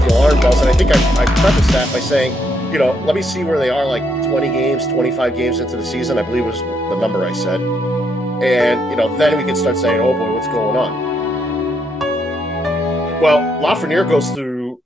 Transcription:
0.00 0.19 C#2 loud
0.00 1.75 F#3 medium
0.00 3.50 C#4 medium
0.00 1.75 F#4 medium
0.00 1.75 A4 medium
0.00 4.02 A4 medium
0.00 1.78 E5 medium
0.00 2.48 E5 medium
0.00 2.48 B5 medium
0.09 kick loud
0.09 closed hi-hat medium
0.09 crash medium
0.21 0.61 A1 loud
0.31 closed hi-hat medium
0.42 finger snap medium
0.42 closed hi-hat soft
0.52 closed hi-hat medium
0.52 crash soft
0.63 0.83 F#1 loud
0.63 closed hi-hat soft
0.73 kick medium
0.73 closed hi-hat medium
0.79 closed hi-hat medium
0.84 1.25 F#1 loud
0.94 snare loud
0.94 closed hi-hat medium
0.94 crash medium
1.16 closed hi-hat medium
1.27 1.46 A1 loud
1.27 finger snap medium
1.37 snare medium
1.37 closed hi-hat medium
1.37 crash soft
1.48 1.68 F#1 loud
1.48 snare medium
1.58 kick loud
1.58 closed hi-hat medium
1.70 1.78 E1 medium
1.70 snare medium
1.80 3.48 F#2 medium
1.80 3.48 F#3 medium
1.80 3.48 A4 medium
1.80 3.48 C#5 medium
1.80 crash medium
1.80 downlifter medium
2.45 5.88 F#5 medium
2.57 5.20 A5 medium
3.50 5.18 D2 medium
3.50 5.18 D3 medium
3.50 7.59 E4 medium
3.50 5.18 F#4 medium
3.50 5.18 E5 medium
3.64 5.88 D5 medium
5.20 6.88 E2 medium
5.20 6.88 E3 medium
5.20 6.88 G#4 medium
5.20 8.57 B4 medium
5.34 9.29 B4 loud
5.87 7.59 G#5 medium
5.97 9.29 B5 medium
6.90 8.59 B2 medium
6.90 8.59 F#3 medium
6.90 8.60 D4 medium
6.90 8.59 D4 medium
7.43 10.90 F#5 medium
8.60 10.29 F#2 medium
8.60 10.29 F#3 medium
8.60 10.29 C#4 medium
8.60 10.31 C#4 medium
8.60 9.16 A4 loud
8.60 10.29 A4 medium
8.66 10.99 A4 medium
9.24 9.80 A4 medium
9.38 12.01 A5 medium
9.88 11.93 C#5 medium
10.31 11.99 D2 medium
10.31 11.99 D3 medium
10.31 12.69 D4 medium
10.31 11.99 E4 medium
10.31 11.99 F#4 medium
10.40 12.69 F#4 medium
10.74 14.06 E5 medium
12.01 13.69 E2 medium
12.01 13.69 E3 medium
12.01 14.35 B3 medium
12.01 13.69 B3 medium
12.01 13.69 G#4 medium
12.01 12.57 C#5 loud
12.23 14.06 G#4 medium
12.65 13.20 D5 medium
12.78 14.35 B5 medium
13.29 14.35 F#5 medium
13.71 14.35 B2 medium
13.71 14.35 F#3 medium
13.71 14.35 D4 medium
13.71 14.35 B4 medium
13.92 14.35 F#4 medium
14.09 14.35 D5 medium

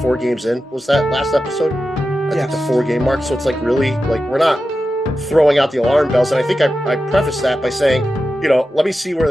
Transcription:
0.00 0.12 D2 medium
0.00 0.26 D#4 medium
0.00 0.30 D#4 medium
0.16 darbuka ka soft
0.42 darbuka ka soft
0.93 1.15 D2 medium
0.93 1.17 A4 medium
0.93 1.48 A4 loud
0.93 frame drum medium
0.93 darbuka dum loud
1.18 1.41 D2 medium
1.18 1.45 A4 medium
1.18 darbuka tek medium
1.18 frame drum medium
1.45 1.96 G4 medium
1.45 1.73 G4 medium
1.45 darbuka tek medium
1.45 frame drum medium
1.70 1.93 D2 medium
1.70 1.98 F#4 medium
1.70 darbuka dum medium
1.70 frame drum medium
1.96 3.01 D3 medium
1.96 2.47 G4 medium
1.96 2.48 G4 medium
1.96 frame drum medium
1.96 darbuka dum medium
2.23 darbuka ka soft
2.48 3.01 D#4 medium
2.48 2.96 D#4 medium
2.48 darbuka ka soft
2.99 3.67 D2 medium
2.99 3.53 D4 medium
2.99 3.07 D4 medium
2.99 darbuka dum medium
2.99 frame drum medium
3.08 3.15 D4 medium
3.16 3.23 D4 medium
3.25 3.30 D4 medium
3.25 darbuka tek medium
3.25 frame drum medium
3.32 3.37 D4 medium
3.39 3.46 D4 medium
3.51 3.79 D#4 medium
3.51 3.77 D#4 medium
3.51 darbuka tek medium
3.51 frame drum medium
3.76 3.99 A1 medium
3.76 4.03 D4 medium
3.76 frame drum medium
3.76 darbuka dum medium
4.02 4.25 D2 medium
4.02 4.32 F#4 medium
4.02 4.52 F#4 medium
4.02 frame drum medium
4.02 darbuka dum medium
4.30 4.57 G4 medium
4.53 4.64 A4 medium
4.53 4.68 A4 medium
4.53 4.55 A#4 medium
4.53 darbuka ka soft
4.62 4.70 A#4 medium
4.68 5.06 A4 medium
4.68 5.04 A4 medium
4.68 darbuka ka soft
4.81 darbuka ka soft
5.06 5.29 D2 medium
5.06 frame drum loud
5.06 darbuka dum medium
5.32 5.54 D2 medium
5.32 darbuka tek medium
5.32 frame drum medium
5.58 darbuka tek medium
5.58 frame drum medium
5.71 darbuka ka soft
5.83 6.06 D2 medium
5.83 6.08 F#4 medium
5.83 6.10 F#4 medium
5.83 frame drum medium
6.09 7.14 D3 medium
6.09 6.37 G4 medium
6.09 6.34 G4 medium
6.09 frame drum medium
6.09 darbuka dum medium
6.35 6.60 A#4 medium
6.35 6.59 A#4 medium
6.60 6.69 A4 medium
6.60 6.86 A4 medium
6.67 6.74 G4 medium
6.73 6.87 A4 medium
6.85 7.13 G4 medium
6.85 7.11 G4 medium
7.11 7.80 D2 medium
7.11 7.31 A4 medium
7.11 7.38 A4 medium
7.11 frame drum medium
7.11 darbuka dum medium
7.31 7.38 A4 medium
7.36 7.90 G4 medium
7.36 darbuka tek medium
7.36 frame drum medium
7.65 darbuka tek medium
7.65 frame drum medium
7.89 8.13 A1 medium
7.89 8.04 A4 medium
7.89 frame drum medium
7.89 darbuka dum medium
8.02 8.55 G4 medium
8.02 8.52 G4 medium
8.15 8.39 D2 medium
8.15 frame drum medium
8.15 darbuka dum medium
8.43 darbuka ka soft
8.69 darbuka ka soft
9.20 9.27 D2 loud
9.20 frame drum medium
9.20 darbuka dum medium

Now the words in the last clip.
four games in was that last episode? I yes. think the four game mark. So it's like really like we're not throwing out the alarm bells. And I think I, I prefaced that by saying, you know, let me see where